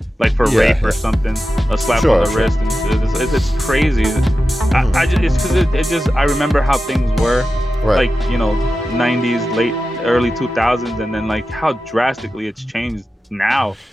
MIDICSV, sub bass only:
0, 0, Header, 1, 2, 480
1, 0, Start_track
1, 0, Key_signature, 1, "minor"
1, 0, Tempo, 447761
1, 255, Time_signature, 4, 2, 24, 8
1, 13263, End_track
2, 0, Start_track
2, 0, Title_t, "Sub bass"
2, 0, Program_c, 0, 38
2, 378, Note_on_c, 0, 28, 74
2, 493, Note_off_c, 0, 28, 0
2, 618, Note_on_c, 0, 28, 83
2, 733, Note_off_c, 0, 28, 0
2, 858, Note_on_c, 0, 28, 74
2, 973, Note_off_c, 0, 28, 0
2, 1098, Note_on_c, 0, 28, 81
2, 1213, Note_off_c, 0, 28, 0
2, 1338, Note_on_c, 0, 28, 77
2, 1453, Note_off_c, 0, 28, 0
2, 1578, Note_on_c, 0, 28, 85
2, 1693, Note_off_c, 0, 28, 0
2, 1818, Note_on_c, 0, 28, 76
2, 1933, Note_off_c, 0, 28, 0
2, 2058, Note_on_c, 0, 28, 82
2, 2173, Note_off_c, 0, 28, 0
2, 2298, Note_on_c, 0, 28, 75
2, 2413, Note_off_c, 0, 28, 0
2, 2538, Note_on_c, 0, 28, 88
2, 2653, Note_off_c, 0, 28, 0
2, 2777, Note_on_c, 0, 28, 78
2, 2893, Note_off_c, 0, 28, 0
2, 3018, Note_on_c, 0, 28, 78
2, 3133, Note_off_c, 0, 28, 0
2, 3258, Note_on_c, 0, 28, 78
2, 3373, Note_off_c, 0, 28, 0
2, 3497, Note_on_c, 0, 28, 87
2, 3613, Note_off_c, 0, 28, 0
2, 3738, Note_on_c, 0, 28, 80
2, 3853, Note_off_c, 0, 28, 0
2, 3977, Note_on_c, 0, 28, 83
2, 4093, Note_off_c, 0, 28, 0
2, 4217, Note_on_c, 0, 36, 77
2, 4333, Note_off_c, 0, 36, 0
2, 4457, Note_on_c, 0, 36, 86
2, 4573, Note_off_c, 0, 36, 0
2, 4698, Note_on_c, 0, 36, 76
2, 4813, Note_off_c, 0, 36, 0
2, 4937, Note_on_c, 0, 36, 83
2, 5053, Note_off_c, 0, 36, 0
2, 5176, Note_on_c, 0, 36, 76
2, 5292, Note_off_c, 0, 36, 0
2, 5416, Note_on_c, 0, 36, 84
2, 5532, Note_off_c, 0, 36, 0
2, 5657, Note_on_c, 0, 36, 75
2, 5773, Note_off_c, 0, 36, 0
2, 5897, Note_on_c, 0, 36, 81
2, 6013, Note_off_c, 0, 36, 0
2, 7694, Note_on_c, 0, 28, 98
2, 9332, Note_off_c, 0, 28, 0
2, 13263, End_track
0, 0, End_of_file